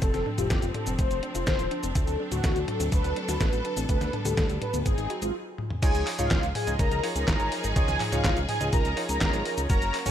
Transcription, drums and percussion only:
0.02 kick, closed hi-hat, cabasa
0.14 snare, closed hi-hat, cabasa
0.26 high tom
0.38 closed hi-hat, high tom, cabasa
0.50 kick, snare, closed hi-hat, cabasa
0.62 closed hi-hat, cabasa
0.74 closed hi-hat, high tom
0.87 closed hi-hat, cabasa
0.99 kick, closed hi-hat, cabasa
1.11 closed hi-hat, cabasa
1.23 closed hi-hat
1.35 closed hi-hat, cabasa
1.47 kick, snare, closed hi-hat, cabasa
1.59 closed hi-hat, cabasa
1.71 closed hi-hat
1.83 closed hi-hat, cabasa
1.95 kick, closed hi-hat, cabasa
2.07 closed hi-hat, cabasa
2.32 closed hi-hat, high tom, cabasa
2.44 kick, snare, closed hi-hat, cabasa
2.56 closed hi-hat, cabasa
2.68 closed hi-hat, high tom
2.80 closed hi-hat, cabasa
2.92 kick, closed hi-hat, cabasa
3.04 closed hi-hat, cabasa
3.16 closed hi-hat
3.29 snare, closed hi-hat, cabasa
3.41 kick, snare, closed hi-hat, cabasa
3.53 closed hi-hat, cabasa
3.65 closed hi-hat
3.77 closed hi-hat, cabasa
3.89 kick, closed hi-hat, cabasa
4.01 snare, closed hi-hat, cabasa
4.13 closed hi-hat, high tom
4.25 closed hi-hat, high tom, cabasa
4.37 kick, snare, closed hi-hat, cabasa
4.50 closed hi-hat, cabasa
4.62 closed hi-hat, high tom
4.74 closed hi-hat, cabasa
4.86 kick, closed hi-hat, cabasa
4.98 closed hi-hat, cabasa
5.10 closed hi-hat
5.22 closed hi-hat, cabasa
5.58 high tom
5.70 mid tom
5.83 kick, closed hi-hat, crash, cabasa
5.95 closed hi-hat, cabasa
6.07 clap, open hi-hat
6.19 closed hi-hat, high tom, cabasa
6.31 kick, snare, clap, closed hi-hat, cabasa
6.43 closed hi-hat, cabasa
6.55 open hi-hat, high tom
6.67 closed hi-hat, cabasa
6.79 kick, closed hi-hat, cabasa
6.91 closed hi-hat, cabasa
7.04 open hi-hat
7.16 closed hi-hat, cabasa
7.28 kick, snare, clap, closed hi-hat, cabasa
7.40 closed hi-hat, cabasa
7.52 open hi-hat
7.64 closed hi-hat, cabasa
7.76 kick, closed hi-hat, cabasa
7.88 snare, closed hi-hat, cabasa
8.00 clap, open hi-hat, high tom
8.12 closed hi-hat, high tom, cabasa
8.24 kick, snare, clap, closed hi-hat, cabasa
8.37 closed hi-hat, cabasa
8.49 open hi-hat, high tom
8.61 closed hi-hat, cabasa
8.73 kick, closed hi-hat, cabasa
8.85 closed hi-hat, cabasa
8.97 open hi-hat
9.09 closed hi-hat, cabasa
9.21 kick, snare, clap, closed hi-hat, cabasa
9.33 closed hi-hat, cabasa
9.45 open hi-hat
9.58 closed hi-hat, cabasa
9.70 kick, closed hi-hat, cabasa
9.82 closed hi-hat, cabasa
9.94 clap, open hi-hat
10.06 closed hi-hat, high tom, cabasa

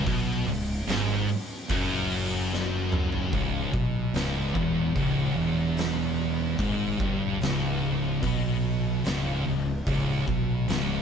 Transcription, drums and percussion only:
0.06 kick, open hi-hat
0.48 open hi-hat
0.88 snare, open hi-hat
1.29 open hi-hat
1.69 kick, open hi-hat
2.10 open hi-hat
2.53 snare
2.92 mid tom
3.12 floor tom
3.33 kick, open hi-hat
3.74 kick
4.14 snare, open hi-hat
4.55 kick
4.96 kick, open hi-hat
5.77 snare, open hi-hat
6.59 kick, open hi-hat
7.00 kick
7.41 snare, open hi-hat
8.23 kick, open hi-hat
9.05 snare, open hi-hat
9.87 kick, open hi-hat
10.28 kick
10.68 snare, open hi-hat

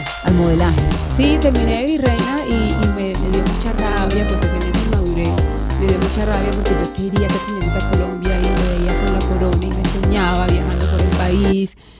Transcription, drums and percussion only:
0.06 snare
0.27 kick, closed hi-hat, crash, tambourine
0.46 tambourine
0.59 cross-stick, tambourine
0.78 kick, closed hi-hat, tambourine
0.91 snare, closed hi-hat, tambourine
1.10 closed hi-hat, tambourine
1.24 tambourine
1.42 closed hi-hat, tambourine
1.55 closed hi-hat, tambourine
1.74 closed hi-hat, tambourine
1.87 tambourine
2.06 kick, closed hi-hat, tambourine
2.19 snare, closed hi-hat, tambourine
2.37 closed hi-hat, tambourine
2.51 tambourine
2.69 closed hi-hat, tambourine
2.83 kick, closed hi-hat, tambourine
3.01 tambourine
3.14 cross-stick, tambourine
3.33 closed hi-hat, tambourine
3.46 snare, closed hi-hat, tambourine
3.65 closed hi-hat, tambourine
3.78 tambourine
3.97 closed hi-hat, tambourine
4.10 closed hi-hat, tambourine
4.28 closed hi-hat, tambourine
4.42 kick, tambourine
4.61 cross-stick, closed hi-hat, tambourine
4.74 snare, closed hi-hat, tambourine
4.93 kick, closed hi-hat, tambourine
5.06 tambourine
5.25 closed hi-hat, tambourine
5.37 kick, closed hi-hat, tambourine
5.57 tambourine
5.70 cross-stick, tambourine
5.89 kick, closed hi-hat, tambourine
6.01 snare, closed hi-hat, tambourine
6.20 closed hi-hat, tambourine
6.33 tambourine
6.52 closed hi-hat, tambourine
6.65 closed hi-hat, tambourine
6.84 closed hi-hat, tambourine
6.97 tambourine
7.16 kick, closed hi-hat, tambourine
7.29 snare, closed hi-hat, tambourine
7.48 closed hi-hat, tambourine
7.62 tambourine
7.79 closed hi-hat, tambourine
7.93 kick, closed hi-hat, tambourine
8.11 tambourine
8.25 cross-stick, tambourine
8.44 closed hi-hat, tambourine
8.57 snare, closed hi-hat, tambourine
8.76 closed hi-hat, tambourine
8.89 tambourine
9.07 closed hi-hat, tambourine
9.21 closed hi-hat, tambourine
9.40 tambourine
9.52 kick, tambourine
9.62 closed hi-hat
9.71 cross-stick, tambourine
9.84 snare, closed hi-hat, tambourine
10.03 kick, closed hi-hat, tambourine
10.16 tambourine
10.35 closed hi-hat, tambourine
10.48 kick, closed hi-hat, tambourine
10.67 tambourine
10.80 cross-stick, tambourine
10.99 kick, closed hi-hat, tambourine
11.12 snare, closed hi-hat, tambourine
11.31 closed hi-hat, tambourine
11.44 tambourine

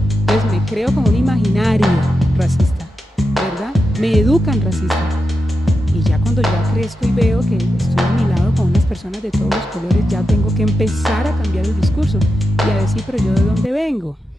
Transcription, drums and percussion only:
0.10 closed hi-hat, cabasa
0.29 clap, closed hi-hat, cabasa
0.49 cabasa
0.68 closed hi-hat
0.87 closed hi-hat, cabasa
1.06 kick, closed hi-hat, cabasa
1.26 cabasa
1.45 closed hi-hat
1.64 closed hi-hat, cabasa
1.83 clap, closed hi-hat, cabasa
2.03 closed hi-hat, cabasa
2.21 kick, closed hi-hat
2.41 closed hi-hat, cabasa
2.60 kick, closed hi-hat, cabasa
2.80 closed hi-hat, cabasa
2.98 closed hi-hat
3.18 closed hi-hat, cabasa
3.37 clap, closed hi-hat, cabasa
3.57 closed hi-hat, cabasa
3.75 kick, closed hi-hat
3.95 closed hi-hat, cabasa
4.14 kick, closed hi-hat, cabasa
4.34 cabasa
4.52 closed hi-hat
4.72 closed hi-hat, cabasa
4.91 clap, closed hi-hat, cabasa
5.11 closed hi-hat, cabasa
5.29 closed hi-hat
5.49 closed hi-hat, cabasa
5.68 kick, closed hi-hat, cabasa
5.88 closed hi-hat, cabasa
6.06 kick, closed hi-hat
6.26 closed hi-hat, cabasa
6.45 clap, closed hi-hat, cabasa
6.64 cabasa
6.83 closed hi-hat
7.03 closed hi-hat, cabasa
7.21 kick, closed hi-hat, cabasa
7.42 cabasa
7.60 closed hi-hat
7.80 closed hi-hat, cabasa
7.98 clap, closed hi-hat, cabasa
8.18 closed hi-hat, cabasa
8.37 kick, closed hi-hat
8.57 closed hi-hat, cabasa
8.75 kick, closed hi-hat, cabasa
8.95 closed hi-hat, cabasa
9.14 closed hi-hat
9.33 closed hi-hat, cabasa
9.52 clap, closed hi-hat, cabasa
9.72 closed hi-hat, cabasa
9.91 kick, closed hi-hat
10.10 closed hi-hat, cabasa
10.29 kick, closed hi-hat, cabasa
10.49 cabasa
10.68 closed hi-hat
10.87 closed hi-hat, cabasa
11.06 clap, closed hi-hat, cabasa
11.26 closed hi-hat, cabasa
11.44 closed hi-hat
11.64 closed hi-hat, cabasa
11.83 kick, closed hi-hat, cabasa
12.03 closed hi-hat, cabasa
12.21 kick, closed hi-hat
12.41 closed hi-hat, cabasa
12.60 clap, closed hi-hat, cabasa
12.80 cabasa
12.98 closed hi-hat
13.18 closed hi-hat, cabasa
13.37 kick, closed hi-hat, cabasa
13.57 closed hi-hat, cabasa

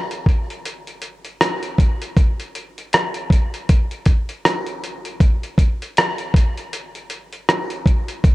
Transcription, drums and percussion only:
0.11 closed hi-hat
0.26 kick, closed hi-hat
0.50 closed hi-hat
0.65 closed hi-hat
0.87 closed hi-hat
1.02 closed hi-hat
1.25 closed hi-hat
1.41 cross-stick, closed hi-hat
1.63 closed hi-hat
1.78 kick, closed hi-hat
2.02 closed hi-hat
2.17 kick, closed hi-hat
2.40 closed hi-hat
2.55 closed hi-hat
2.78 closed hi-hat
2.93 cross-stick, closed hi-hat
3.14 closed hi-hat
3.30 kick, closed hi-hat
3.54 closed hi-hat
3.69 kick, closed hi-hat
3.91 closed hi-hat
4.06 kick, closed hi-hat
4.29 closed hi-hat
4.45 cross-stick, closed hi-hat
4.66 closed hi-hat
4.84 closed hi-hat
5.05 closed hi-hat
5.20 kick, closed hi-hat
5.43 closed hi-hat
5.58 kick, closed hi-hat
5.82 closed hi-hat
5.97 cross-stick, closed hi-hat
6.18 closed hi-hat
6.34 kick, closed hi-hat
6.57 closed hi-hat
6.73 closed hi-hat
6.95 closed hi-hat
7.10 closed hi-hat
7.32 closed hi-hat
7.49 cross-stick, closed hi-hat
7.70 closed hi-hat
7.86 kick, closed hi-hat
8.08 closed hi-hat
8.24 kick, closed hi-hat

